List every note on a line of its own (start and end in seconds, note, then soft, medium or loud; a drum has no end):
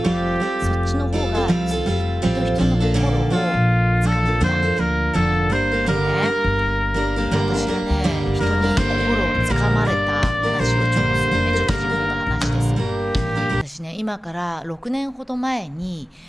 0.04 0.34 F1 medium
0.04 0.41 F3 medium
0.04 0.39 G3 medium
0.04 0.40 C4 medium
0.04 0.41 F4 medium
0.04 1.09 G4 medium
0.04 0.41 A4 medium
0.40 1.11 G3 soft
0.40 1.12 C4 medium
0.40 1.14 F4 medium
0.40 1.15 A4 medium
0.62 1.45 F1 medium
1.13 1.35 G3 medium
1.13 1.35 C4 medium
1.13 1.36 F4 medium
1.13 1.33 A4 medium
1.35 1.48 C4 soft
1.35 1.49 F4 soft
1.35 1.49 A4 medium
1.48 1.79 C2 medium
1.48 1.71 F3 medium
1.48 1.71 G3 medium
1.48 1.72 C4 medium
1.48 1.71 F4 medium
1.48 1.70 A4 medium
1.71 1.86 C4 soft
1.71 1.86 F4 medium
1.71 1.86 A4 medium
1.86 2.16 F1 medium
1.86 2.21 G3 medium
1.86 2.21 C4 medium
1.86 2.22 F4 medium
1.86 2.23 A4 medium
2.22 2.53 A1 medium
2.22 2.57 F3 medium
2.22 2.58 G3 medium
2.22 2.59 C4 medium
2.22 2.59 F4 medium
2.22 2.59 A4 medium
2.58 3.19 A#1 medium
2.58 2.80 F3 medium
2.58 2.81 A#3 medium
2.58 2.80 D4 medium
2.58 2.79 A4 medium
2.80 2.94 F3 soft
2.80 2.94 A#3 soft
2.80 2.94 D4 soft
2.80 2.95 A4 medium
2.94 3.31 A#2 medium
2.94 3.31 D3 medium
2.94 3.29 F3 medium
2.94 3.30 A#3 medium
2.94 3.31 D4 medium
2.94 3.32 A4 loud
3.30 4.02 F3 medium
3.30 4.04 A#3 medium
3.30 4.05 D4 medium
3.30 4.08 F4 medium
3.30 4.05 A4 medium
3.54 4.37 A#1 medium
4.03 4.26 F3 medium
4.03 4.26 A#3 medium
4.03 4.25 D4 medium
4.03 4.24 A4 medium
4.03 4.42 A4 medium
4.25 4.40 F3 soft
4.25 4.40 A#3 soft
4.25 4.41 D4 soft
4.25 4.40 A4 soft
4.40 4.71 F2 medium
4.40 4.62 A#2 medium
4.40 4.63 D3 medium
4.40 4.63 F3 medium
4.40 4.63 A#3 medium
4.40 4.62 D4 medium
4.40 4.61 A4 medium
4.40 4.81 C5 loud
4.63 4.75 F3 soft
4.63 4.76 A#3 soft
4.63 4.77 D4 soft
4.63 4.77 A4 medium
4.77 5.07 D2 medium
4.77 5.13 F3 medium
4.77 5.13 A#3 medium
4.77 5.14 D4 medium
4.77 5.16 A#4 medium
5.14 5.50 F1 medium
5.14 5.50 A#2 medium
5.14 5.50 D3 medium
5.14 5.49 F3 medium
5.14 5.50 A#3 medium
5.14 5.51 D4 medium
5.14 5.54 A4 medium
5.14 5.51 A4 medium
5.50 6.10 G1 medium
5.50 5.72 G3 medium
5.50 5.72 A#3 medium
5.50 5.71 D4 medium
5.50 5.70 A#4 medium
5.50 5.88 C5 medium
5.72 5.86 G3 soft
5.72 5.86 A#3 soft
5.72 5.87 D4 soft
5.72 5.86 A#4 medium
5.86 6.23 G2 medium
5.86 6.23 D3 medium
5.86 6.21 G3 medium
5.86 6.22 A#3 medium
5.86 6.23 D4 medium
5.86 6.24 A#4 medium
5.86 8.02 A#4 medium
6.22 6.94 G3 medium
6.22 6.95 A#3 medium
6.22 6.96 D4 medium
6.22 6.96 A#4 medium
6.44 7.28 G1 medium
6.94 7.17 G3 medium
6.94 7.17 A#3 medium
6.94 7.16 D4 medium
6.94 7.15 A#4 medium
7.16 7.31 G3 soft
7.16 7.32 A#3 soft
7.16 7.32 D4 soft
7.16 7.31 A#4 medium
7.31 7.61 G1 medium
7.31 7.53 G2 medium
7.31 7.54 D3 medium
7.31 7.54 G3 medium
7.31 7.54 A#3 medium
7.31 7.54 D4 medium
7.31 7.52 A#4 medium
7.54 7.66 G3 soft
7.54 7.67 A#3 soft
7.54 7.67 D4 medium
7.54 7.68 A#4 soft
7.67 8.03 G3 medium
7.67 8.04 A#3 medium
7.67 8.04 D4 medium
7.67 8.05 A#4 medium
7.67 muted upright bass stroke soft
7.89 8.19 D2 medium
8.04 8.41 G2 medium
8.04 8.41 D3 medium
8.04 8.39 G3 medium
8.04 8.40 A#3 medium
8.04 8.42 D4 medium
8.04 8.42 A#4 medium
8.26 8.38 G1 medium
8.40 8.71 F1 medium
8.40 8.63 G3 medium
8.40 8.63 A#3 medium
8.40 8.62 D4 medium
8.40 8.79 A#4 medium
8.40 8.61 A#4 medium
8.62 8.77 G3 soft
8.62 8.78 A#3 soft
8.62 8.78 D4 medium
8.62 8.77 A#4 soft
8.77 9.25 G1 medium
8.77 8.99 G2 medium
8.77 9.00 D3 medium
8.77 9.00 G3 medium
8.77 8.99 A#3 medium
8.77 8.98 D4 medium
8.77 8.97 A#4 medium
8.77 9.53 C5 loud
8.77 kick loud
8.77 crash medium
8.98 9.49 G3 soft
8.98 9.49 A#3 soft
8.98 9.50 D4 soft
8.98 9.50 A#4 soft
9.35 9.47 A1 medium
9.49 9.80 A#1 medium
9.49 9.86 G2 medium
9.49 9.86 D3 medium
9.49 9.84 G3 medium
9.49 9.84 A#3 medium
9.49 9.85 D4 medium
9.49 9.86 A#4 medium
9.49 9.89 A#4 medium
9.85 10.17 G1 medium
9.85 10.44 G3 medium
9.85 10.44 A#3 medium
9.85 10.44 D4 medium
9.85 10.42 A#4 medium
9.85 10.61 D5 loud
10.23 10.53 A1 medium
10.23 kick medium
10.43 10.57 G3 soft
10.43 10.59 A#3 soft
10.43 10.59 D4 soft
10.43 10.59 A#4 medium
10.59 11.19 A#1 medium
10.59 10.81 G3 medium
10.59 10.81 A#3 medium
10.59 10.80 D4 medium
10.59 10.79 A#4 medium
10.59 11.70 C5 loud
10.80 10.95 G3 soft
10.80 10.96 A#3 soft
10.80 10.96 D4 soft
10.80 10.95 A#4 soft
10.95 11.32 G2 medium
10.95 11.32 D3 medium
10.95 11.30 G3 medium
10.95 11.31 A#3 medium
10.95 11.32 D4 medium
10.95 11.33 A#4 medium
11.31 11.62 F1 medium
11.31 11.54 G3 medium
11.31 11.54 A#3 medium
11.31 11.53 D4 medium
11.31 11.52 A#4 medium
11.53 11.67 G3 soft
11.53 11.68 A#3 soft
11.53 11.68 D4 soft
11.53 11.68 A#4 medium
11.68 12.16 G1 medium
11.68 11.90 G2 medium
11.68 11.90 D3 medium
11.68 11.90 G3 medium
11.68 11.90 A#3 medium
11.68 11.89 D4 medium
11.68 12.53 A#4 loud
11.68 11.88 A#4 medium
11.68 kick loud
11.89 12.40 G3 soft
11.89 12.40 A#3 soft
11.89 12.41 D4 soft
11.89 12.41 A#4 soft
12.26 12.39 A1 medium
12.40 12.71 A#1 medium
12.40 12.77 G2 medium
12.40 12.78 D3 medium
12.40 12.75 G3 medium
12.40 12.76 A#3 medium
12.40 12.77 D4 medium
12.40 12.78 A#4 medium
12.40 clap loud
12.76 13.08 G1 medium
12.76 13.35 G3 medium
12.76 13.36 A#3 medium
12.76 13.35 D4 medium
12.76 13.34 A#4 medium
12.81 13.61 G4 medium
13.14 13.44 A1 medium
13.14 kick loud
13.35 13.48 G3 soft
13.35 13.49 A#3 soft
13.35 13.50 D4 soft
13.35 13.50 A#4 soft
13.49 13.61 A#1 medium
13.49 13.61 G3 medium
13.49 13.61 A#3 medium
13.49 13.61 D4 medium
13.49 13.61 A#4 medium